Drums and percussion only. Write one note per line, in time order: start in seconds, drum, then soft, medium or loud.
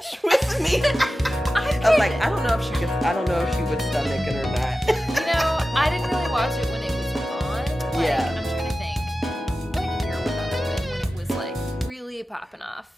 0.42 kick loud
0.42 closed hi-hat medium
0.68 kick medium
0.68 closed hi-hat medium
0.81 closed hi-hat soft
0.94 snare loud
1.06 closed hi-hat soft
1.19 kick medium
1.19 open hi-hat medium
1.33 closed hi-hat medium
1.45 kick loud
1.45 closed hi-hat loud
1.58 closed hi-hat soft
1.71 kick medium
1.71 closed hi-hat medium
1.84 closed hi-hat medium
1.98 snare loud
2.11 closed hi-hat soft
2.23 closed hi-hat medium
2.37 closed hi-hat soft
2.49 kick loud
2.49 closed hi-hat loud
2.62 closed hi-hat soft
2.75 kick medium
2.75 closed hi-hat medium
2.88 closed hi-hat soft
3.01 snare loud
3.13 closed hi-hat soft
3.27 kick medium
3.27 open hi-hat medium
3.40 closed hi-hat medium
3.53 kick loud
3.53 closed hi-hat loud
3.66 snare soft
3.66 closed hi-hat soft
3.79 closed hi-hat medium
3.92 snare soft
3.92 closed hi-hat medium
4.06 snare medium
4.18 high tom medium
4.31 mid tom medium
4.44 floor tom medium
4.56 kick loud
4.56 closed hi-hat medium
4.70 closed hi-hat soft
4.82 kick medium
4.82 snare soft
4.82 closed hi-hat medium
4.95 closed hi-hat soft
5.09 snare loud
5.21 closed hi-hat soft
5.34 kick medium
5.34 open hi-hat medium
5.47 closed hi-hat medium
5.60 kick loud
5.60 closed hi-hat medium
5.73 snare soft
5.86 kick medium
5.86 closed hi-hat medium
5.99 closed hi-hat medium
6.12 snare loud
6.25 closed hi-hat soft
6.38 closed hi-hat medium
6.51 closed hi-hat soft
6.63 kick medium
6.63 closed hi-hat loud
6.89 kick medium
6.89 snare soft
6.89 closed hi-hat medium
7.02 closed hi-hat soft
7.15 snare loud
7.27 closed hi-hat soft
7.41 kick medium
7.41 open hi-hat medium
7.54 closed hi-hat medium
7.67 kick medium
7.67 closed hi-hat medium
7.79 closed hi-hat soft
7.92 closed hi-hat medium
8.05 closed hi-hat medium
8.19 snare loud
8.44 closed hi-hat medium
8.58 closed hi-hat soft
8.70 kick medium
8.70 closed hi-hat loud
8.83 closed hi-hat soft
8.96 kick medium
8.96 closed hi-hat medium
9.09 closed hi-hat soft
9.23 snare loud
9.35 closed hi-hat soft
9.48 kick medium
9.48 open hi-hat medium
9.61 closed hi-hat medium
9.74 kick medium
9.74 closed hi-hat medium
10.00 kick loud
10.00 closed hi-hat medium
10.13 snare soft
10.13 closed hi-hat medium
10.26 snare loud
10.38 closed hi-hat soft
10.51 closed hi-hat medium
10.65 closed hi-hat soft
10.77 kick loud
10.77 closed hi-hat medium
11.03 kick medium
11.03 closed hi-hat medium
11.17 closed hi-hat soft
11.30 snare loud
11.41 closed hi-hat soft
11.55 open hi-hat medium
11.68 closed hi-hat medium
11.81 kick loud
11.81 closed hi-hat medium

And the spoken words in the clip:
with me I was like, I don't know if she could. I don't know if she would stomach it or not. You know, I didn't really watch it when it was on. Like, Yeah. I'm trying to think. What year would that have been when it was like really popping off?